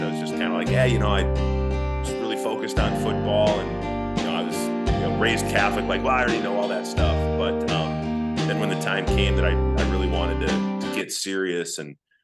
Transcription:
0.00 0.31 D#3 soft
0.00 0.31 A#3 medium
0.00 0.30 D#4 medium
0.00 0.28 G4 medium
0.29 0.66 A#3 soft
0.29 0.66 D#4 soft
0.29 0.65 G4 soft
0.66 2.03 C2 medium
0.66 1.36 C3 medium
0.66 1.35 G3 medium
0.66 1.35 C4 medium
0.66 1.37 D4 medium
0.66 1.38 G4 medium
1.35 1.71 G3 medium
1.35 1.72 C4 medium
1.35 1.71 D4 medium
1.35 1.69 G4 medium
1.71 2.06 C4 soft
1.71 2.07 D4 soft
1.71 2.06 G4 soft
2.05 2.77 G3 medium
2.05 2.77 C4 medium
2.05 2.78 D4 medium
2.05 2.79 G4 medium
2.77 4.14 G1 medium
2.77 3.47 G2 medium
2.77 3.47 D3 medium
2.77 3.45 F3 medium
2.77 3.47 A#3 medium
2.77 3.47 D4 medium
2.77 3.49 G4 medium
2.77 kick medium
2.77 ride soft
3.46 3.82 F3 medium
3.46 3.82 A#3 medium
3.46 3.81 D4 medium
3.46 3.80 G4 medium
3.46 snare medium
3.46 ride soft
3.81 4.15 F3 soft
3.81 4.15 A#3 soft
3.81 4.17 D4 soft
3.81 4.17 G4 soft
4.16 4.52 F3 medium
4.16 4.52 A#3 medium
4.16 4.52 D4 medium
4.16 4.50 G4 medium
4.16 snare medium
4.16 ride soft
4.52 4.86 F3 soft
4.52 4.86 A#3 soft
4.52 4.87 D4 soft
4.52 4.87 G4 soft
4.52 ride soft
4.86 6.24 G1 medium
4.86 5.57 G2 medium
4.86 5.58 D3 medium
4.86 5.55 F3 medium
4.86 5.57 A#3 medium
4.86 5.57 D4 medium
4.86 5.59 G4 medium
4.86 kick medium
4.86 ride soft
5.56 6.26 F3 medium
5.56 6.28 A#3 medium
5.56 6.28 D4 medium
5.56 6.30 G4 medium
5.56 snare medium
5.56 ride soft
6.27 6.96 F3 medium
6.27 6.97 A#3 medium
6.27 6.98 D4 soft
6.27 6.99 G4 medium
6.27 snare medium
6.27 ride soft
6.62 ride soft
6.97 8.34 D#2 medium
6.97 7.67 D#3 medium
6.97 7.68 A#3 medium
6.97 7.68 D#4 medium
6.97 7.71 G4 medium
6.97 kick loud
6.97 ride soft
7.68 8.03 D#3 medium
7.68 8.04 A#3 medium
7.68 8.02 D#4 medium
7.68 8.01 G4 medium
7.68 snare medium
7.68 ride soft
8.02 8.36 A#3 soft
8.02 8.38 D#4 soft
8.02 8.38 G4 soft
8.36 9.07 D#3 medium
8.36 9.08 A#3 medium
8.36 9.08 D#4 medium
8.36 9.07 G4 medium
8.36 snare medium
8.36 ride soft
8.73 ride soft
9.07 10.44 C2 medium
9.07 9.78 C3 medium
9.07 9.76 G3 medium
9.07 9.78 C4 medium
9.07 9.78 D4 medium
9.07 9.78 G4 medium
9.07 kick medium
9.07 ride medium
9.77 10.13 G3 medium
9.77 10.13 C4 medium
9.77 10.14 D4 medium
9.77 10.12 G4 medium
9.77 snare medium
9.77 ride soft
10.13 10.47 C4 soft
10.13 10.48 D4 soft
10.13 10.48 G4 soft
10.47 10.83 G3 medium
10.47 10.83 C4 medium
10.47 10.83 D4 medium
10.47 10.82 G4 medium
10.47 snare medium
10.47 ride soft
10.83 11.02 C4 soft
10.83 11.02 D4 soft
10.83 11.02 G4 soft
10.83 ride medium

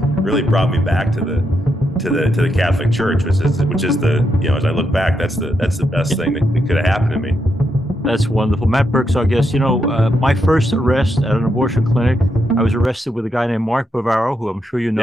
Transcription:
0.03 0.13 D3 medium
0.17 0.28 G3 medium
0.32 0.39 D4 medium
0.47 0.61 A#2 loud
0.62 0.73 C3 medium
0.77 0.88 G2 medium
0.91 0.98 G2 loud
1.06 1.17 A#2 medium
1.21 1.35 A#3 medium
1.36 1.43 G2 medium
1.51 1.62 G2 medium
1.66 1.73 D3 loud
1.81 1.92 D3 medium
1.96 2.07 G3 medium
2.10 2.17 D4 medium
2.25 2.39 A#2 loud
2.40 2.51 C3 medium
2.55 2.66 G2 medium
2.70 2.76 G2 loud
2.84 2.95 A#2 medium
2.99 3.14 A#3 medium
3.14 3.21 G2 medium
3.29 3.40 G2 medium
3.44 3.51 D3 loud
3.59 3.70 D3 medium
3.74 3.85 G3 medium
3.89 3.95 D4 medium
4.04 4.18 A#2 loud
4.19 4.30 C3 medium
4.33 4.44 G2 medium
4.48 4.55 G2 loud
4.63 4.74 A#2 medium
4.78 4.92 A#3 medium
4.92 4.99 G2 medium
5.08 5.14 G2 loud
5.22 5.33 A#2 medium
5.37 5.52 A#3 medium
5.52 5.59 G2 medium
5.67 5.78 G2 medium
5.82 5.89 D3 loud
5.97 6.08 D3 medium
6.12 6.22 G3 medium
6.27 6.33 D4 medium
6.41 6.55 A#2 loud
6.56 6.67 C3 medium
6.71 6.82 G2 medium
6.86 6.92 G2 loud
7.01 7.12 A#2 medium
7.16 7.30 A#3 medium
7.30 7.37 G2 medium
7.45 7.56 G2 medium
7.60 7.66 D3 loud
7.74 7.85 D3 medium
7.90 8.01 G3 medium
8.05 8.11 D4 medium
8.19 8.34 A#2 loud
8.34 8.45 C3 medium
8.49 8.60 G2 medium
8.64 8.71 G2 medium
8.79 8.90 A#2 medium
8.94 9.08 A#3 medium
9.09 9.15 G2 medium
9.24 9.34 G2 medium
9.39 9.45 D3 loud
9.54 9.64 D3 medium
9.68 9.79 G3 medium
9.83 9.89 D4 medium
9.98 10.12 A#2 loud
10.13 10.24 C3 medium
10.28 10.38 G2 medium
10.43 10.49 G2 loud
10.58 10.68 A#2 medium
10.72 10.86 A#3 medium
10.87 10.93 G2 medium
11.02 11.13 G2 medium
11.17 11.23 D3 loud
11.32 11.42 D3 medium
11.47 11.57 G3 medium
11.61 11.68 D4 medium
11.76 11.90 A#2 loud
11.91 12.02 C3 medium
12.06 12.17 G2 medium
12.20 12.27 G2 loud
12.35 12.46 A#2 medium
12.50 12.64 A#3 medium
12.65 12.71 G2 medium
12.80 12.85 G2 medium

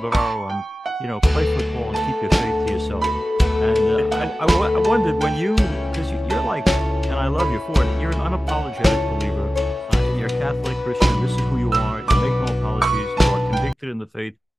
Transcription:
0.00 0.15 E3 medium
0.00 0.15 A3 medium
0.00 0.15 C#4 medium
0.00 0.15 C#5 medium
0.00 0.15 B5 medium
0.12 0.47 A5 medium
0.12 0.91 C#6 medium
0.12 kick loud
0.12 crash medium
0.50 0.84 G5 medium
0.86 1.98 F#5 medium
1.23 2.07 D2 medium
1.23 1.95 D3 medium
1.23 1.96 F#3 medium
1.23 1.97 A3 medium
1.23 1.95 B3 medium
1.23 1.96 F#4 medium
1.23 1.97 A4 medium
1.23 kick loud
1.23 crash loud
1.59 ride medium
1.94 2.31 A3 medium
1.94 2.32 B3 medium
1.94 2.30 A4 medium
1.94 2.29 A5 medium
1.94 ride medium
1.98 2.31 F#4 medium
2.30 3.16 D2 loud
2.30 3.05 D3 medium
2.30 3.05 F#3 medium
2.30 3.05 A3 medium
2.30 3.05 B3 medium
2.30 3.03 F#4 medium
2.30 3.05 A4 medium
2.30 2.99 A5 medium
2.30 kick medium
2.30 snare loud
2.30 ride medium
2.68 ride medium
3.01 3.40 F#4 medium
3.01 3.40 A4 medium
3.01 4.15 B5 loud
3.01 ride medium
3.06 3.40 A3 soft
3.06 3.39 B3 soft
3.40 4.24 D2 medium
3.40 4.12 D3 medium
3.40 4.13 F#3 medium
3.40 4.12 A3 medium
3.40 4.11 B3 medium
3.40 4.13 F#4 medium
3.40 4.13 A4 medium
3.40 kick loud
3.40 ride medium
3.76 ride medium
4.11 4.49 A3 medium
4.11 4.49 B3 medium
4.11 4.48 F#4 medium
4.11 4.49 A4 medium
4.11 4.49 F#5 medium
4.11 ride medium
4.48 5.33 D2 loud
4.48 5.22 D3 medium
4.48 5.22 F#3 medium
4.48 5.22 A3 medium
4.48 5.22 B3 medium
4.48 5.21 F#4 medium
4.48 5.22 A4 medium
4.48 4.86 B5 loud
4.48 kick medium
4.48 snare loud
4.48 ride medium
4.84 5.19 A5 medium
4.84 ride medium
5.21 5.57 A3 soft
5.21 5.58 B3 soft
5.21 5.58 A4 soft
5.21 6.26 G5 loud
5.21 ride medium
5.57 6.42 C#2 medium
5.57 6.30 C#3 medium
5.57 6.29 E3 medium
5.57 6.30 G3 medium
5.57 6.29 A3 medium
5.57 6.30 C#4 medium
5.57 6.30 C#5 medium
5.57 kick loud
5.57 ride medium
5.94 ride medium
6.30 6.66 E3 medium
6.30 6.66 A3 medium
6.30 6.65 C#4 medium
6.30 6.65 C#5 medium
6.30 6.65 A5 medium
6.30 ride medium
6.66 7.51 C#2 loud
6.66 7.40 C#3 medium
6.66 7.39 E3 medium
6.66 7.39 G3 medium
6.66 7.38 A3 medium
6.66 7.37 C#4 medium
6.66 7.37 C#5 medium
6.66 7.35 A5 medium
6.66 kick medium
6.66 snare loud
6.66 ride medium
7.03 ride medium
7.38 7.74 E3 soft
7.38 7.74 A3 soft
7.38 7.75 C#4 soft
7.38 7.75 C#5 medium
7.38 8.51 B5 medium
7.38 ride medium
7.74 8.60 C#2 medium
7.74 8.47 C#3 medium
7.74 8.46 E3 medium
7.74 8.48 G3 medium
7.74 8.46 A3 medium
7.74 8.48 C#4 medium
7.74 8.48 C#5 medium
7.74 kick loud
7.74 ride medium
8.12 ride medium
8.47 8.83 E3 medium
8.47 8.84 A3 medium
8.47 8.83 C#4 medium
8.47 8.83 C#5 medium
8.47 8.78 F#5 medium
8.47 ride medium
8.77 8.84 G5 medium
8.84 9.69 C#2 loud
8.84 9.57 C#3 medium
8.84 9.57 E3 medium
8.84 9.58 G3 medium
8.84 9.56 A3 medium
8.84 9.56 C#4 medium
8.84 9.54 C#5 medium
8.84 9.63 A5 medium
8.84 kick medium
8.84 snare loud
8.84 ride medium
9.21 ride medium
9.56 9.92 E3 soft
9.56 9.92 A3 soft
9.56 9.93 C#4 soft
9.56 9.93 C#5 medium
9.56 ride medium
9.91 10.78 B1 medium
9.91 10.65 B2 medium
9.91 10.63 B3 medium
9.91 10.64 D4 medium
9.91 10.64 F#4 medium
9.91 10.65 B4 medium
9.91 kick loud
9.91 ride medium
10.29 ride medium
10.64 11.00 B3 medium
10.64 11.00 D4 medium
10.64 11.00 F#4 medium
10.64 10.99 B4 medium
10.64 ride medium
11.00 11.87 B1 loud
11.00 11.75 B2 medium
11.00 12.11 B3 medium
11.00 11.76 D4 medium
11.00 11.74 F#4 medium
11.00 11.73 B4 medium
11.00 11.76 B5 loud
11.00 kick medium
11.00 snare loud
11.00 ride medium
11.38 ride medium
11.72 12.10 D4 soft
11.72 12.11 F#4 soft
11.72 12.11 B4 medium
11.72 12.07 E6 loud
11.72 ride medium
12.08 12.95 B1 medium
12.08 12.84 B2 medium
12.08 12.82 B3 medium
12.08 12.83 D4 medium
12.08 12.82 F#4 medium
12.08 12.84 B4 medium
12.08 12.85 D6 loud
12.08 kick loud
12.08 ride medium
12.47 ride medium
12.82 13.19 B3 medium
12.82 13.19 D4 medium
12.82 13.20 F#4 medium
12.82 13.19 B4 medium
12.82 13.17 C#6 loud
12.82 ride medium
13.17 13.73 B1 loud
13.17 13.73 B3 medium
13.17 13.73 D4 medium
13.17 13.73 B4 medium
13.17 13.53 A5 loud
13.17 kick medium
13.17 snare loud
13.17 ride medium
13.21 13.73 B2 medium
13.53 13.73 G5 medium
13.53 ride medium

